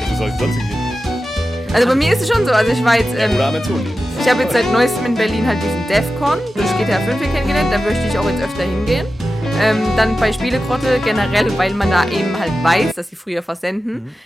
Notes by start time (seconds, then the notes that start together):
Already playing: G5
0.06 B1 B2 F#3 A3 D#4 F#4 F#5, ride
0.38 A1 B2 F#3 A3 D#4 F#4 B5, hi-hat pedal, ride
0.60 G#5
0.71 B1 B2 F#3 A3 D#4 F#4 A5, ride
0.91 G#5, muted upright bass stroke
1.04 D#2 B2 F#3 A3 D#4 F#4 F#5, hi-hat pedal, ride
1.23 D5, ride
1.36 E2 E3 B3 D4 G#4, ride
1.69 F#2 E3 B3 D4 G#4, hi-hat pedal, ride
1.89 ride
2.01 G#2 E3 B3 D4 G#4, ride
2.34 A2 E3 B3 D4 G#4, hi-hat pedal, ride
2.54 B4, ride
2.66 B2 F#3 A3 D#4 F#4 A4, ride
2.87 A#4
2.99 A2 B2 F#3 A3 D#4 F#4 B4, hi-hat pedal, ride
3.19 D#5, ride
3.31 G#2 B2 F#3 A3 D#4 F#4, ride
3.64 F#2 B2 F#3 A3 D#4 F#4, hi-hat pedal
3.75 snare
3.86 snare
3.97 E2 E3 B3 D4 G#4, kick, crash
4.17 E3 D4
4.29 E3 B3 D4 G#4, snare, hi-hat pedal, ride
4.50 G#3 F#4, ride
4.62 B1 E3 B3 D4 G#4, ride
4.95 E3 B3 D4 G#4, snare, hi-hat pedal, ride
5.16 F#3 E4, ride
5.28 E2 E3 B3 D4 G#4, ride
5.61 E3 B3 D4 G#4, snare, hi-hat pedal, ride
5.93 B1 E3 B3 D4 G#4, ride
6.26 E3 B3 D4 G#4, snare, hi-hat pedal, ride
6.47 ride
6.56 A1 C#3 E3 G#3 A3 C#4 F4 G4, ride
6.60 G3 F#4
6.80 G3 E4
6.91 C#3 E3 A3 C#4 G4, snare, hi-hat pedal, ride
7.11 E3 C#4, ride
7.23 E1 C#3 E3 A3 C#4 G4, ride
7.45 G3 F#4
7.56 C#3 E3 A3 C#4 G4, snare, hi-hat pedal, ride
7.77 G#3 E4, ride
7.89 E1 E3 B3 D4 G#4, ride
8.10 E3 D4
8.21 E3 B3 D4 G#4, snare, hi-hat pedal, ride
8.41 D3 C#4, ride
8.55 C#2 E3 B3 D4 G#4, ride
8.86 B1 E3 B3 D4 G#4, snare, hi-hat pedal, ride
9.20 A1 C#3 E3 A3 C#4 G4, ride
9.42 E3 C#4
9.52 C#3 E3 A3 C#4 G4, snare, hi-hat pedal, ride
9.73 G3 F#4, ride
9.85 E1 C#3 E3 A3 C#4 G4, ride
10.17 C#3 E3 A3 C#4 G4, snare, hi-hat pedal, ride
10.38 F#3 E4, ride
10.50 A#1 C#3 E3 A#3 C#4 G4 A#4, ride
10.70 snare
10.83 E3 A#3 C#4 G4 A#4, snare, hi-hat pedal, ride
11.03 F#4, ride
11.15 E1 E3 A#3 C#4 G4 A#4, ride
11.35 B4
11.49 E3 A#3 C#4 G4 A#4, snare, hi-hat pedal, ride
11.69 ride
11.81 E2 E3 G#3 B3 D4 F#4 G#4, ride
12.04 G#3 E4
12.14 E3 B3 D4 G#4, snare, hi-hat pedal, ride
12.35 E3 D4, ride
12.46 B1 E3 B3 D4 G#4, ride
12.71 G#3 F#4
12.79 E3 G#3 B3 D4 E4 G#4, snare, hi-hat pedal, ride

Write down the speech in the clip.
Ja, wo soll ich denn sonst hingehen? Also bei mir ist es schon so. Also ich war jetzt. Ja, Ähm, oder Amazon nehmen. Ja, Ich habe jetzt seit neuestem in Berlin halt diesen DEFCON durch Ja. GTA 5 hier kennengelernt. Da möchte ich auch jetzt öfter hingehen. Ähm, dann bei Spielegrotte generell, weil man da eben halt weiß, dass sie früher versenden.